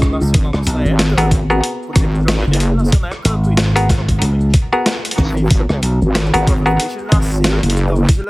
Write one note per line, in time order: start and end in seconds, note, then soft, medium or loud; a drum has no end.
0.00 0.18 C#2 loud
0.00 1.13 B3 medium
0.00 1.13 F#4 medium
0.00 1.13 G#4 medium
0.00 1.13 A#4 loud
0.00 kick medium
0.00 cross-stick medium
0.00 downlifter medium
0.00 shaker medium
0.21 0.32 C#2 loud
0.21 shaker soft
0.34 0.50 G#1 loud
0.34 kick loud
0.34 closed hi-hat medium
0.34 shaker soft
0.53 0.65 C#2 loud
0.53 cross-stick soft
0.53 shaker soft
0.66 0.82 B1 loud
0.66 closed hi-hat medium
0.66 shaker medium
0.85 1.14 G#1 loud
0.85 shaker soft
0.99 snare loud
0.99 closed hi-hat medium
0.99 shaker soft
1.17 1.61 G#1 loud
1.17 1.31 B3 medium
1.17 1.31 F#4 medium
1.17 1.31 G#4 medium
1.17 1.31 A#4 loud
1.17 closed hi-hat medium
1.31 kick loud
1.31 closed hi-hat medium
1.31 shaker medium
1.50 3.71 B3 medium
1.50 3.71 F#4 medium
1.50 3.71 G#4 medium
1.50 3.71 A#4 loud
1.50 shaker soft
1.64 closed hi-hat medium
1.64 shaker soft
1.82 shaker soft
1.96 2.44 G#1 loud
1.96 kick loud
1.96 cross-stick medium
1.96 closed hi-hat medium
1.96 shaker medium
2.15 shaker soft
2.28 snare loud
2.28 closed hi-hat medium
2.28 shaker soft
2.47 2.90 F#1 loud
2.47 shaker soft
2.53 closed hi-hat medium
2.60 closed hi-hat medium
2.60 shaker medium
2.79 shaker soft
2.92 kick loud
2.92 closed hi-hat medium
2.92 shaker soft
3.12 cross-stick soft
3.12 shaker soft
3.25 4.19 G#1 loud
3.25 closed hi-hat medium
3.25 shaker medium
3.44 shaker soft
3.57 snare loud
3.57 closed hi-hat medium
3.57 shaker soft
3.76 3.89 B3 medium
3.76 3.89 F#4 medium
3.76 3.89 G#4 medium
3.76 3.89 A#4 loud
3.76 closed hi-hat medium
3.89 kick loud
3.89 cross-stick soft
3.89 snare medium
3.89 closed hi-hat medium
3.89 shaker medium
4.08 kick medium
4.08 closed hi-hat soft
4.08 shaker soft
4.21 4.52 C#2 loud
4.21 closed hi-hat medium
4.21 shaker soft
4.41 shaker soft
4.54 kick loud
4.54 closed hi-hat medium
4.54 shaker medium
4.72 4.97 B3 medium
4.72 4.97 F#4 medium
4.72 4.97 G#4 medium
4.72 4.97 A#4 loud
4.72 shaker soft
4.86 snare loud
4.86 closed hi-hat medium
4.86 shaker soft
5.05 closed hi-hat soft
5.05 shaker soft
5.11 closed hi-hat medium
5.18 5.48 G#1 loud
5.18 kick medium
5.18 cross-stick soft
5.18 shaker medium
5.37 shaker soft
5.50 5.66 G#1 loud
5.50 kick loud
5.50 closed hi-hat medium
5.50 shaker soft
5.69 5.81 C#2 loud
5.69 cross-stick soft
5.69 shaker soft
5.83 5.99 B1 loud
5.83 closed hi-hat medium
5.83 shaker medium
6.02 6.31 G#1 loud
6.02 shaker soft
6.15 snare loud
6.15 closed hi-hat medium
6.15 shaker soft
6.26 shaker soft
6.34 6.78 G#1 loud
6.34 6.47 B3 medium
6.34 6.47 F#4 medium
6.34 6.47 G#4 medium
6.34 6.47 A#4 loud
6.34 closed hi-hat medium
6.34 shaker soft
6.36 shaker soft
6.47 kick loud
6.47 closed hi-hat medium
6.47 shaker medium
6.66 8.24 B3 medium
6.66 8.24 F#4 medium
6.66 8.24 G#4 medium
6.66 8.24 A#4 loud
6.66 shaker soft
6.80 closed hi-hat medium
6.80 shaker soft
6.99 shaker soft
7.12 7.60 G#1 loud
7.12 kick loud
7.12 cross-stick medium
7.12 closed hi-hat medium
7.12 shaker medium
7.31 shaker soft
7.44 snare loud
7.44 closed hi-hat medium
7.44 shaker soft
7.63 8.06 F#1 loud
7.63 closed hi-hat soft
7.63 shaker soft
7.70 closed hi-hat medium
7.77 shaker medium
7.96 shaker soft
8.09 kick loud
8.09 closed hi-hat medium
8.09 shaker soft